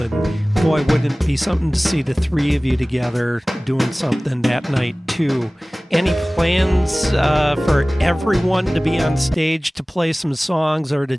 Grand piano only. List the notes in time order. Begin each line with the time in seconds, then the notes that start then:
0.12 E3 G#3 A#3 D#4
0.55 E3 G#3 A#3 F#4
6.07 G#4 C5 D#5
6.40 C5
6.60 C4 D#4 G#4
6.71 G#3 C4 D#4 G4
6.93 D#4 A#4
7.24 F4 G#4 C5
7.56 G#3 C#4 F4 A#4 C5
7.89 G#4
8.01 A#3 C#4 G4
8.21 G3 A#3 C#4 G4
8.67 C4 D#4 G#4
8.86 A#3 C4 D#4 G4
8.99 C5 F5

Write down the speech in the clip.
and boy wouldn't it be something to see the three of you together doing something that night too. Any plans uh, for everyone to be on stage to play some songs or to